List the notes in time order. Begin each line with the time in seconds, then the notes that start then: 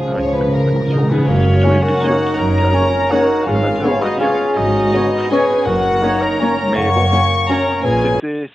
Already playing: C#3 F3 G#4
0.03 C#3
0.09 C#3
0.14 C#2 C#3 C#5
0.24 C#3
0.32 C#3 B4
0.40 C#3
0.48 C#3
0.53 C#3 A#4 F5
0.64 C#3
0.72 C#3
0.80 C#3
0.88 C#3 D#4 G#4 D#5 F5
0.95 C#3
1.03 C#3
1.09 C#3 B3 D#4 G#4 B4
1.18 C#3
1.27 F#1 F#2 A#3 C#4 F#4 C#5
1.64 C#3 A#3 C#4 C#5
1.83 F#4 A#4 F#5
2.02 C#3 A#3 C#4 D#4 C#5
2.37 F#1 F#2 A#4 C#5 A#5
2.73 C#3 A#3 C#4 C#5
3.12 C#3 A#3 C#4 D#4 F#4 A#4 C#5 F#5
3.47 G#1 G#2 C#4 F4 G#4 F5
3.83 C#3 B3 C#4 C#5
4.02 D#4 F#4 D#5
4.20 C#3 B3 C#4 F4 G#4 C#5 F5
4.57 G#1 G#2 D#4 F#4 D#5
4.93 C#3 B3 C#4 C#5
5.31 C#3 B3 C#4 G#4 B4 C#5 G#5
5.66 F#1 F#2 F#4 A#4 F#5
6.02 F#3 A#3 C#4 D#4 C#5
6.21 A#4 C#5 A#5
6.39 F#3 A#3 C#4 C#5
6.75 F#1 F#2 A#3 C#5 F#5 C#6
7.11 F#3 A#3 C#4 C#5
7.48 F#3 A#3 C#4 A#4 C#5 A#5
7.83 A#1 A#2 G#4 B4 G#5